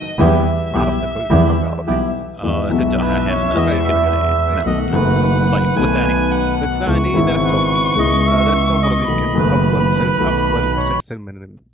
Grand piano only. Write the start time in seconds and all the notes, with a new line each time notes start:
0.19 E2 E3 G3 B3 G4
0.75 B1 B2 E3 G3 B3 G4
1.30 E2 E3 G3 B3 G4
1.87 B1 B2 E3 G3 B3 G4
2.43 E2 E3 G#3 B3 F#4
2.69 B1 B2 E3 G#3 B3 F#4
3.53 E2 E3 G#3 B3 F#4
4.65 B1 B2 D#3 A3 B3 F#4
4.91 F#1 F#2 D#3 A3 B3 F#4
5.75 B1 B2 D#3 A3 B3 F#4
6.87 C#2 C#3 G#3 B3 E4
7.12 G#1 G#2 C#3 G#3 B3
7.16 E4
7.96 C#2 C#3 G#3 B3 E4
9.07 B1 B2 D#3 A3 B3 F#4
9.33 F#1 F#2 D#3 A3 B3
9.37 F#4
10.17 B1 B2 D#3 A3 B3 F#4